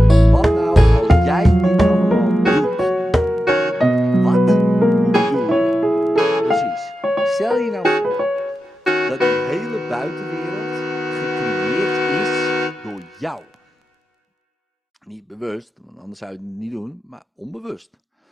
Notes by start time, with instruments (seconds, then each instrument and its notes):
Already playing: upright bass A1
0.09 grand piano E4, upright piano C#5, tambourine
0.43 grand piano G#4, cajon slap
0.76 upright bass A1, saxophone section E3 C#4 G#4, grand piano A4, cajon bass, tambourine
1.10 grand piano F3, upright piano F5, cajon bass
1.45 grand piano F#3, cajon bass
1.64 upright piano C#5
1.78 grand piano G#3, upright piano C#5, cajon slap
2.10 grand piano A#3, upright piano A#4, cajon slap
2.46 saxophone section D#3 C#4 F#4, upright piano G#4, cajon slap
2.63 upright piano B4
2.79 grand piano F#4, upright piano C#5, cajon slap
3.14 grand piano A#4, cajon slap
3.47 saxophone section D#3 C#4 F#4, grand piano C#5, cajon slap
3.80 grand piano B2, upright piano D#5
4.14 grand piano F#3
4.34 upright piano B4
4.48 grand piano G#3, upright piano B4
4.81 grand piano A#3, upright piano A#4
5.14 saxophone section E3 C#4 G#4, upright piano G#4
5.34 upright piano B4
5.49 grand piano E4, upright piano C#5
5.83 grand piano G#4
6.16 saxophone section E3 C#4 G#4, grand piano A4
6.50 upright piano F5
7.04 upright piano C#5
7.17 upright piano C#5
7.50 upright piano A#4
7.85 saxophone section D#3 C#4 F#4, upright piano G#4
8.05 upright piano B4
8.19 upright piano C#5
8.86 saxophone section D#3 C#4 F#4
9.20 saxophone section D#3 B3 F#4, upright piano B4